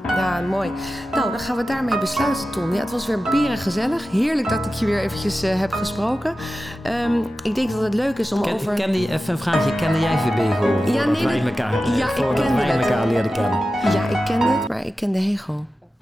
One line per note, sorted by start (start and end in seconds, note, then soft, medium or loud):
0.00 0.15 A#2 medium
0.00 0.14 F#3 medium
0.00 0.11 C#6 loud
0.05 2.10 C#2 medium
0.09 1.10 F#5 medium
0.09 1.14 F#6 loud
0.64 1.45 C#3 medium
1.13 1.97 A#3 medium
1.13 1.87 E5 medium
1.13 1.91 E6 medium
1.67 2.49 C#3 medium
1.92 2.16 D#5 medium
1.92 2.17 D#6 medium
2.17 4.42 C#2 medium
2.17 3.21 C#5 medium
2.17 3.24 C#6 medium
2.71 3.60 A#3 medium
3.25 4.21 C#3 medium
3.25 4.42 E5 medium
3.25 4.43 E6 medium
3.83 4.46 A#3 soft
4.45 6.99 D#1 medium
4.45 6.99 D#2 medium
4.45 5.70 E5 medium
4.45 5.73 E6 medium
5.11 6.12 D#3 soft
5.73 6.77 G#3 medium
5.73 8.27 D#5 medium
5.73 8.31 D#6 medium
6.39 7.03 D#3 soft
7.04 9.52 D#2 medium
7.67 8.69 A#2 soft
8.31 9.33 G3 soft
8.96 9.56 A#2 soft
9.53 10.09 G#1 medium
9.53 10.09 G#2 medium
9.53 9.88 D#5 loud
9.88 10.04 E5 medium
10.02 10.15 G#5 medium
10.10 10.62 G#3 medium
10.10 10.62 B3 medium
10.10 10.63 G#4 medium
10.10 10.24 F#5 medium
10.23 10.33 G#5 medium
10.31 10.42 F#5 medium
10.39 10.52 E5 medium
10.52 10.65 D#5 medium
10.62 11.17 G#3 medium
10.62 11.17 B3 medium
10.62 11.17 G#4 medium
10.62 11.74 C#5 loud
11.20 11.71 G#3 medium
11.20 11.71 B3 medium
11.20 11.71 G#4 medium
11.72 12.27 D#2 medium
11.72 12.07 B4 medium
12.07 12.25 C#5 medium
12.22 12.37 D#5 medium
12.30 12.80 G#3 medium
12.30 12.80 B3 medium
12.30 12.81 G#4 medium
12.35 12.47 E5 medium
12.46 12.57 G#5 medium
12.57 12.70 F#5 medium
12.70 12.84 E5 loud
12.83 13.33 G#3 medium
12.83 13.34 B3 medium
12.83 13.34 G#4 medium
12.83 13.15 D#5 loud
13.16 13.33 E5 medium
13.33 13.45 F#5 medium
13.37 13.86 G#3 medium
13.37 13.86 B3 medium
13.37 13.87 G#4 medium
13.43 13.54 G#5 medium
13.52 13.64 A#5 medium
13.61 13.75 G#5 medium
13.74 13.89 F#5 medium
13.83 14.39 G#2 medium
13.83 14.15 E5 loud
13.88 14.41 G#1 medium
14.15 14.43 F#5 loud
14.41 14.67 G#3 medium
14.41 14.67 C#4 medium
14.41 14.67 E4 medium
14.41 14.67 A#5 loud